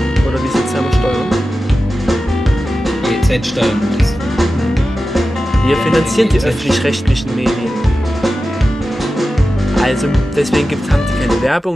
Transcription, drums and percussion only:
0.16 kick, snare
0.35 snare
0.45 snare
0.54 snare, hi-hat pedal
0.74 snare
0.92 kick, snare
1.12 snare
1.31 snare, hi-hat pedal
1.50 snare
1.60 snare
1.69 kick, snare
1.89 snare
1.98 snare
2.08 snare, hi-hat pedal
2.27 snare
2.46 kick, snare
2.56 snare
2.65 snare
2.85 snare, hi-hat pedal
3.03 snare
3.23 kick, snare
3.42 snare
3.52 snare
3.61 snare, hi-hat pedal
3.81 snare
3.90 snare
3.99 kick, snare
4.19 snare
4.29 snare
4.38 snare, hi-hat pedal
4.57 snare
4.76 kick, snare
4.95 snare
5.05 snare
5.15 snare, hi-hat pedal
5.35 snare
5.44 snare
5.54 kick, snare
5.73 snare
5.92 snare, hi-hat pedal
6.12 snare
6.30 kick, snare
6.50 snare
6.69 snare, hi-hat pedal
6.88 snare
7.07 kick, snare
7.27 snare
7.46 snare, hi-hat pedal
7.65 snare
7.75 snare
7.84 kick, snare
8.04 snare
8.14 snare
8.23 snare, hi-hat pedal
8.42 snare
8.52 snare
8.61 kick, snare
8.80 snare
8.90 snare
8.99 snare, hi-hat pedal
9.18 snare
9.38 kick, snare
9.57 snare
9.67 snare
9.76 snare, hi-hat pedal
9.96 snare
10.14 kick, snare
10.34 snare
10.53 snare, hi-hat pedal
10.72 snare
10.81 snare
10.91 kick, snare
11.10 snare
11.20 snare
11.29 snare, hi-hat pedal

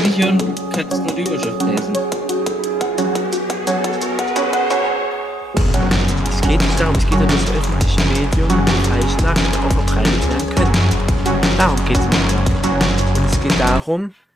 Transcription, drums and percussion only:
0.05 kick, closed hi-hat
0.22 closed hi-hat
0.39 kick, closed hi-hat
0.57 closed hi-hat
0.74 kick, closed hi-hat
0.91 closed hi-hat
1.08 kick, closed hi-hat
1.26 closed hi-hat
1.43 kick, closed hi-hat
1.60 closed hi-hat
1.77 kick, closed hi-hat
1.95 closed hi-hat
2.12 kick, closed hi-hat
2.29 closed hi-hat
2.46 kick, closed hi-hat
2.64 closed hi-hat
2.81 kick, closed hi-hat
2.98 closed hi-hat, shaker
3.15 kick, closed hi-hat
3.33 closed hi-hat, shaker
3.50 kick, closed hi-hat
3.67 closed hi-hat, shaker
3.84 kick, closed hi-hat
3.93 shaker
4.02 closed hi-hat, shaker
4.19 kick, closed hi-hat
4.27 shaker
4.36 kick, closed hi-hat, shaker
4.53 kick, closed hi-hat
4.70 kick, open hi-hat, shaker
5.57 kick, closed hi-hat, crash, ride
5.65 snare
5.74 closed hi-hat, ride, shaker
5.83 cross-stick
5.91 snare, closed hi-hat, ride
6.08 closed hi-hat, ride, shaker
6.17 shaker
6.26 closed hi-hat, ride
6.34 ride
6.43 kick, closed hi-hat, ride, shaker
6.52 shaker
6.60 snare, closed hi-hat, ride
6.69 cross-stick
6.77 cross-stick, closed hi-hat, ride, shaker
6.86 ride
6.95 kick, closed hi-hat, ride
7.03 snare
7.12 closed hi-hat, ride, shaker
7.21 cross-stick
7.29 snare, closed hi-hat, ride
7.46 open hi-hat, ride, shaker
7.55 snare, shaker
7.64 closed hi-hat, open hi-hat
7.72 cross-stick, ride
7.81 kick, closed hi-hat, ride, shaker
7.90 cross-stick, shaker
7.98 snare, closed hi-hat, ride
8.15 closed hi-hat, ride, shaker
8.24 ride
8.33 kick, closed hi-hat, ride
8.41 snare
8.50 closed hi-hat, ride, shaker
8.58 cross-stick
8.67 snare, closed hi-hat, ride
8.84 closed hi-hat, ride, shaker
8.93 shaker
9.02 closed hi-hat, ride
9.10 ride
9.19 kick, closed hi-hat, ride, shaker
9.27 shaker
9.36 snare, closed hi-hat, ride
9.45 cross-stick
9.53 cross-stick, closed hi-hat, ride, shaker
9.62 ride
9.70 kick, closed hi-hat, ride
9.79 snare
9.88 closed hi-hat, ride, shaker
9.96 cross-stick
10.05 snare, closed hi-hat, ride
10.22 open hi-hat, ride, shaker
10.31 snare, shaker
10.39 closed hi-hat, open hi-hat
10.48 cross-stick, ride
10.57 kick, closed hi-hat, ride, shaker
10.65 cross-stick, shaker
10.74 snare, closed hi-hat, ride
10.91 closed hi-hat, ride, shaker
11.00 ride
11.08 kick, closed hi-hat, ride
11.17 snare
11.26 closed hi-hat, ride, shaker
11.34 cross-stick
11.43 snare, closed hi-hat, ride
11.60 closed hi-hat, ride, shaker
11.69 shaker
11.77 closed hi-hat, ride
11.86 ride
11.95 kick, closed hi-hat, ride, shaker
12.03 shaker
12.12 snare, closed hi-hat, ride
12.21 cross-stick
12.29 cross-stick, closed hi-hat, ride, shaker
12.38 ride
12.46 kick, closed hi-hat, ride
12.55 snare
12.64 closed hi-hat, ride, shaker
12.72 cross-stick
12.81 snare, closed hi-hat, ride
12.98 open hi-hat, ride, shaker
13.07 snare, shaker
13.15 closed hi-hat, open hi-hat
13.24 cross-stick, ride
13.33 kick, closed hi-hat, ride, shaker
13.41 cross-stick, shaker
13.50 snare, closed hi-hat, ride
13.67 closed hi-hat, ride, shaker
13.76 ride

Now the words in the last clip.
nicht hören und kannst nur die Überschrift lesen. Es geht nicht darum, es geht um das öffentliche Medium, wo falsche Nachrichten auch verbreitet werden können. Darum geht es mir gerade. Und es geht darum,